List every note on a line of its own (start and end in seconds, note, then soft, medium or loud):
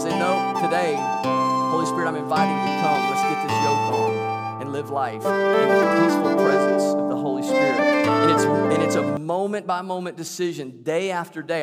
0.00 0.68 C3 medium
0.00 1.02 D4 medium
0.00 3.01 E4 medium
0.00 0.11 G4 medium
0.00 1.81 A4 medium
0.00 1.24 C5 medium
0.10 1.82 G3 medium
0.10 0.54 G4 medium
0.10 0.17 A5 medium
0.16 0.51 G5 medium
0.54 0.60 G4 medium
0.54 0.61 A5 medium
0.60 0.69 G4 soft
0.60 0.99 G5 medium
0.69 0.75 G4 soft
0.75 0.83 G4 soft
0.83 0.89 G4 soft
0.89 0.98 G4 soft
0.98 1.05 G4 medium
0.98 1.25 A5 medium
1.05 1.13 G4 soft
1.14 2.37 G4 medium
1.23 2.93 C3 medium
1.23 3.88 C5 medium
1.23 2.06 C6 medium
1.82 3.50 A4 medium
2.36 4.08 G3 medium
2.36 4.08 G4 medium
2.36 3.46 G5 medium
2.66 3.80 D4 soft
2.95 4.09 G4 soft
3.23 4.38 A4 soft
3.48 5.23 A2 medium
3.48 3.92 A4 medium
3.48 3.90 A5 loud
3.90 6.85 A4 medium
3.90 6.54 C5 medium
3.90 4.09 A5 medium
4.08 7.22 G4 medium
4.08 4.52 G5 medium
5.25 5.59 G3 medium
5.25 5.82 G4 medium
5.25 5.30 A4 medium
5.29 5.55 G4 medium
5.53 8.07 A3 medium
5.53 5.67 A4 medium
5.68 6.37 G3 medium
5.68 5.84 G4 medium
5.81 6.30 E3 medium
5.81 6.39 E4 medium
5.81 6.11 E4 medium
6.09 6.23 D4 medium
6.23 7.55 D3 medium
6.23 6.36 D4 medium
6.37 8.13 G3 medium
6.37 6.76 G4 medium
6.37 6.79 G4 medium
7.49 8.64 C4 medium
7.49 7.80 C5 medium
7.78 9.17 D4 medium
7.78 8.09 D5 medium
7.78 7.95 D5 medium
7.93 8.09 C5 medium
8.04 9.17 A2 medium
8.04 9.17 A3 medium
8.04 8.39 A4 medium
8.04 8.66 A4 medium
8.35 8.49 G3 medium
8.35 8.51 G4 medium
8.50 9.17 G3 medium
8.50 8.67 G4 medium
8.64 9.17 C4 medium
8.64 9.08 C5 medium
8.64 8.72 D5 medium
8.71 9.09 C5 medium